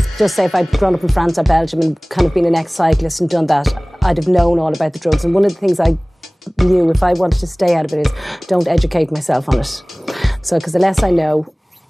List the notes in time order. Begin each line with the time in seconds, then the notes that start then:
0.00 kick, crash
0.37 closed hi-hat
0.56 closed hi-hat
0.73 kick, cross-stick, closed hi-hat
1.09 kick, closed hi-hat
1.29 closed hi-hat
1.46 kick, closed hi-hat
1.82 closed hi-hat
2.03 closed hi-hat
2.19 kick, cross-stick, closed hi-hat
2.56 closed hi-hat
2.75 closed hi-hat
2.93 kick, closed hi-hat
3.30 closed hi-hat
3.49 closed hi-hat
3.66 kick, cross-stick, closed hi-hat
4.02 kick, closed hi-hat
4.22 closed hi-hat
4.38 kick, closed hi-hat
4.74 closed hi-hat
4.95 closed hi-hat
5.12 kick, cross-stick, closed hi-hat
5.49 closed hi-hat
5.68 closed hi-hat
5.85 kick, closed hi-hat
6.23 closed hi-hat
6.42 closed hi-hat
6.59 kick, cross-stick, closed hi-hat
6.95 kick, closed hi-hat
7.15 closed hi-hat
7.32 kick, closed hi-hat
7.68 closed hi-hat
7.89 closed hi-hat
8.04 kick, cross-stick, closed hi-hat
8.42 closed hi-hat
8.61 closed hi-hat
8.78 kick, closed hi-hat
9.15 closed hi-hat
9.34 closed hi-hat
9.51 kick, cross-stick, closed hi-hat
9.89 closed hi-hat
10.08 cross-stick, closed hi-hat
10.24 kick, closed hi-hat
10.60 closed hi-hat
10.81 closed hi-hat
10.97 kick, cross-stick, closed hi-hat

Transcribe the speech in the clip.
just say if I'd grown up in France or Belgium and kind of been an ex cyclist and done that, I'd have known all about the drugs. And one of the things I knew if I wanted to stay out of it is don't educate myself on it. So, because the less I know,